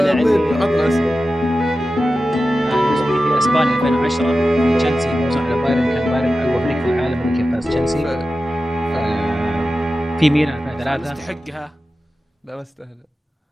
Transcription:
Already playing: cello D2
0.12 cello E2, felt piano B3, viola G#4, flute B4
0.31 felt piano G#4
0.50 felt piano B3, flute D5
0.70 felt piano G#4
0.87 felt piano B3, flute E5
1.05 felt piano B4
1.25 flute G#5
1.42 felt piano B3
1.60 viola B4
1.79 viola G#4, felt piano G#4
1.97 cello D2, felt piano B3, viola A4, flute F#5
2.16 felt piano A4, flute G#5
2.33 felt piano B3, qanun E5, flute A5
2.70 felt piano F#4, qanun D5, flute B5
2.90 felt piano D4
3.07 felt piano F#4, flute D6
3.45 felt piano B3, viola B4
3.81 cello E2, felt piano B3, viola G#4, flute B4
4.02 felt piano G#4
4.18 felt piano B3, flute D5
4.39 felt piano G#4
4.56 felt piano B3, flute E5
4.75 felt piano B4
4.84 flute F#5
4.93 flute E5
5.12 felt piano B3
5.21 flute C#5
5.29 flute B4
5.49 felt piano G#4
5.66 cello E2, felt piano B3, viola B4, flute E5
5.87 felt piano A4
6.06 felt piano B3, viola A4
6.25 viola G#4
6.44 felt piano F#4
6.65 felt piano D4
6.84 felt piano F#4, viola F#4
7.24 felt piano B3
7.64 cello E2, felt piano E4, viola G#4, qanun E5, flute G#5
7.69 felt piano G#4 B4
7.76 felt piano E5

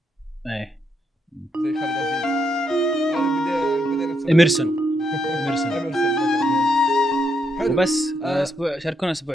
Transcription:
1.55 marimba D#4
1.78 erhu G5
2.00 marimba A#4
2.24 marimba C#4, erhu F5
2.70 marimba F4, erhu D#5
2.93 marimba D#4
3.15 marimba C#4, erhu A#4
3.62 marimba G#4
3.86 marimba C#4
4.32 marimba F4
4.55 marimba D#4
4.78 marimba D#4
5.03 erhu G5
5.24 marimba A#4
5.47 marimba C#4, erhu F5
5.71 erhu D#5
5.94 marimba F4, erhu G5
6.17 marimba D#4, erhu G#5
6.41 marimba C#4, erhu A#5
6.88 marimba G#4
7.11 marimba C#4
7.60 marimba F4
7.84 marimba D#4

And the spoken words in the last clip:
إيه. زي خالد عزيز. هذا بدينا بدينا. نشوفه. ايمرسون ايمرسون مثلا. حلو. وبس آه. أسبوع شاركونا الأسبوع